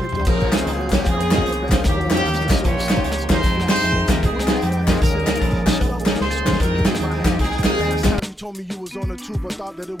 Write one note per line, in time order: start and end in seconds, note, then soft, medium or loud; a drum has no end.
0.00 0.25 G4 medium
0.00 0.25 C5 medium
0.00 high tom medium
0.12 mid tom medium
0.20 floor tom medium
0.27 0.52 A#1 loud
0.27 0.88 A#2 medium
0.27 1.83 C#3 medium
0.27 1.82 F3 medium
0.27 1.82 A#3 medium
0.27 0.52 C#4 medium
0.27 1.03 F4 medium
0.27 1.82 G#4 medium
0.27 0.53 A#4 loud
0.27 1.82 C5 medium
0.27 kick loud
0.27 crash medium
0.52 0.65 C2 loud
0.52 1.05 C4 medium
0.52 0.62 C#4 medium
0.52 1.05 C#4 medium
0.52 0.62 F4 medium
0.52 0.62 G#4 medium
0.52 0.92 G#4 medium
0.52 0.62 A#4 medium
0.52 0.62 C5 medium
0.52 snare loud
0.52 clap loud
0.52 closed hi-hat medium
0.66 1.00 C#2 loud
0.66 closed hi-hat medium
0.91 1.01 C#4 medium
0.91 1.01 F4 medium
0.91 1.06 G4 medium
0.91 1.02 G#4 medium
0.91 1.02 A#4 medium
0.91 1.02 C#5 medium
0.91 kick medium
0.91 snare loud
0.91 clap medium
0.91 closed hi-hat medium
1.06 1.40 F2 medium
1.06 1.31 C4 medium
1.06 1.31 C#4 medium
1.06 1.31 G#4 medium
1.06 kick loud
1.06 closed hi-hat medium
1.31 1.82 C4 medium
1.31 1.41 C#4 medium
1.31 1.82 C#4 medium
1.31 1.41 F4 medium
1.31 1.41 G#4 medium
1.31 1.69 G#4 loud
1.31 1.41 A#4 medium
1.31 1.42 D#5 medium
1.31 snare loud
1.31 clap loud
1.31 closed hi-hat medium
1.46 1.68 C2 loud
1.46 closed hi-hat medium
1.71 1.84 C#2 medium
1.71 1.81 C#4 medium
1.71 1.81 F4 medium
1.71 1.81 G#4 medium
1.71 1.81 A#4 medium
1.71 1.81 C5 medium
1.71 kick medium
1.71 snare loud
1.71 clap loud
1.71 closed hi-hat medium
1.86 2.07 D#2 medium
1.86 2.46 D#3 medium
1.86 3.41 F3 medium
1.86 3.41 A#3 medium
1.86 2.11 A#3 medium
1.86 3.41 C#4 medium
1.86 2.10 C#4 medium
1.86 3.41 D#4 medium
1.86 1.92 F4 medium
1.86 2.09 G4 medium
1.86 kick loud
1.86 closed hi-hat medium
1.91 3.43 G4 medium
2.10 2.23 F2 medium
2.10 2.87 A#3 medium
2.10 2.20 C#4 medium
2.10 2.86 C#4 medium
2.10 2.20 D#4 medium
2.10 2.21 F4 medium
2.10 2.21 G4 medium
2.10 2.48 G4 loud
2.10 2.21 C5 medium
2.10 snare loud
2.10 clap loud
2.10 closed hi-hat medium
2.25 2.47 D#2 loud
2.25 closed hi-hat medium
2.50 2.62 C2 medium
2.50 2.60 C#4 medium
2.50 2.60 D#4 medium
2.50 2.60 F4 medium
2.50 2.60 G4 medium
2.50 2.65 A#4 loud
2.50 2.60 D#5 medium
2.50 kick medium
2.50 snare loud
2.50 clap loud
2.50 closed hi-hat medium
2.65 2.98 A#1 loud
2.65 3.40 F4 medium
2.65 3.40 G4 medium
2.65 3.02 C#5 loud
2.65 kick loud
2.65 closed hi-hat medium
2.89 2.99 C#4 medium
2.89 2.99 D#4 medium
2.89 2.99 F4 medium
2.89 2.99 G4 medium
2.89 3.00 C5 medium
2.89 snare loud
2.89 clap loud
2.89 closed hi-hat medium
3.03 3.25 C#2 medium
3.03 3.27 C#5 loud
3.03 closed hi-hat medium
3.29 3.42 D#2 loud
3.29 3.39 C#4 medium
3.29 3.39 D#4 medium
3.29 3.68 D#4 medium
3.29 3.39 F4 medium
3.29 3.39 G4 medium
3.29 3.68 G#4 medium
3.29 3.39 A#4 medium
3.29 3.67 C5 loud
3.29 kick medium
3.29 snare loud
3.29 clap loud
3.29 closed hi-hat medium
3.44 3.65 F2 loud
3.44 4.99 F3 medium
3.44 4.99 G#3 medium
3.44 4.99 C4 medium
3.44 4.99 D#4 medium
3.44 5.00 G5 medium
3.44 kick loud
3.44 closed hi-hat medium
3.68 3.81 G2 loud
3.68 3.78 C4 medium
3.68 3.79 D#4 medium
3.68 4.23 D#4 medium
3.68 3.79 F4 medium
3.68 3.79 G4 medium
3.68 4.23 G#4 medium
3.68 3.79 G#4 medium
3.68 4.06 C5 loud
3.68 snare loud
3.68 clap loud
3.68 closed hi-hat medium
3.83 4.05 F2 loud
3.83 closed hi-hat medium
4.08 4.21 D#2 medium
4.08 4.18 C4 medium
4.08 4.18 D#4 medium
4.08 4.18 F4 medium
4.08 4.18 G4 medium
4.08 4.23 A#4 loud
4.08 4.18 A#4 medium
4.08 kick medium
4.08 snare loud
4.08 clap loud
4.08 closed hi-hat medium
4.23 4.57 C2 medium
4.23 4.99 C4 medium
4.23 4.99 D#4 medium
4.23 4.63 G#4 loud
4.23 kick loud
4.23 closed hi-hat medium
4.47 4.57 C4 medium
4.47 4.57 D#4 medium
4.47 4.58 F4 medium
4.47 4.58 G4 medium
4.47 4.58 G#4 medium
4.47 snare loud
4.47 clap loud
4.47 closed hi-hat medium
4.62 4.96 F2 loud
4.62 4.88 G4 medium
4.62 closed hi-hat medium
4.87 4.97 C4 medium
4.87 4.97 D#4 medium
4.87 4.97 F4 medium
4.87 4.98 G4 medium
4.87 5.01 G#4 medium
4.87 4.98 A#4 medium
4.87 kick medium
4.87 snare loud
4.87 clap loud
4.87 closed hi-hat medium
5.02 5.23 D#2 loud
5.02 5.63 D#3 medium
5.02 6.57 D#3 medium
5.02 6.57 G#3 medium
5.02 6.57 A#3 medium
5.02 5.77 C#4 medium
5.02 6.58 C#4 medium
5.02 6.57 G#4 medium
5.02 5.67 A#4 loud
5.02 kick loud
5.02 closed hi-hat medium
5.27 5.39 C#2 medium
5.27 5.37 A#3 medium
5.27 5.37 C#4 medium
5.27 5.37 D#4 medium
5.27 5.37 G#4 medium
5.27 5.37 A#4 medium
5.27 snare loud
5.27 clap medium
5.27 closed hi-hat medium
5.42 5.75 A#1 loud
5.42 kick medium
5.42 closed hi-hat medium
5.66 5.76 A#3 medium
5.66 5.76 C#4 medium
5.66 5.76 D#4 medium
5.66 5.76 G#4 medium
5.66 5.76 A#4 medium
5.66 kick medium
5.66 snare loud
5.66 clap loud
5.66 closed hi-hat medium
5.81 6.15 A#1 medium
5.81 kick loud
5.81 closed hi-hat medium
6.06 6.16 A#3 medium
6.06 6.16 C#4 medium
6.06 6.16 D#4 medium
6.06 6.16 G#4 medium
6.06 6.16 A#4 medium
6.06 snare loud
6.06 clap medium
6.06 closed hi-hat medium
6.20 6.42 C#2 loud
6.20 6.58 G#4 medium
6.20 6.57 C5 loud
6.20 snare medium
6.45 6.58 D#2 medium
6.45 6.55 A#3 medium
6.45 6.55 C#4 medium
6.45 6.55 D#4 medium
6.45 6.55 G#4 medium
6.45 6.55 C5 medium
6.45 snare medium
6.45 clap loud
6.53 snare medium
6.60 6.82 F2 loud
6.60 8.16 F3 medium
6.60 8.16 G#3 medium
6.60 8.16 C4 medium
6.60 6.85 D#4 medium
6.60 8.16 D#4 medium
6.60 7.24 G4 medium
6.60 6.85 A#4 loud
6.60 8.16 G5 medium
6.60 kick loud
6.60 closed hi-hat medium
6.85 6.97 G2 loud
6.85 6.95 G#3 medium
6.85 6.95 C4 medium
6.85 7.39 C4 medium
6.85 6.95 D#4 medium
6.85 7.39 D#4 medium
6.85 6.95 F4 medium
6.85 6.95 G4 medium
6.85 7.25 G#4 loud
6.85 snare loud
6.85 clap medium
6.85 closed hi-hat medium
7.00 7.21 D#2 loud
7.00 closed hi-hat medium
7.24 7.37 F2 medium
7.24 7.34 G#3 medium
7.24 7.34 C4 medium
7.24 7.34 D#4 medium
7.24 7.35 F4 medium
7.24 7.39 G4 medium
7.24 7.35 G4 medium
7.24 kick medium
7.24 snare loud
7.24 clap loud
7.24 closed hi-hat medium
7.39 7.73 C2 medium
7.39 7.63 C4 medium
7.39 7.63 D#4 medium
7.39 7.62 G#4 loud
7.39 kick medium
7.39 closed hi-hat medium
7.64 7.74 G#3 medium
7.64 8.14 C4 medium
7.64 7.74 C4 medium
7.64 8.14 D#4 medium
7.64 7.74 D#4 medium
7.64 7.74 F4 medium
7.64 8.01 G#4 loud
7.64 7.74 A#4 medium
7.64 snare loud
7.64 clap loud
7.64 closed hi-hat medium
7.78 8.06 D#2 loud
7.78 closed hi-hat medium
8.03 8.16 C#2 loud
8.03 8.13 G#3 medium
8.03 8.13 C4 medium
8.03 8.13 D#4 medium
8.03 8.14 F4 medium
8.03 8.14 G#4 medium
8.03 kick medium
8.03 snare loud
8.03 clap loud
8.03 closed hi-hat medium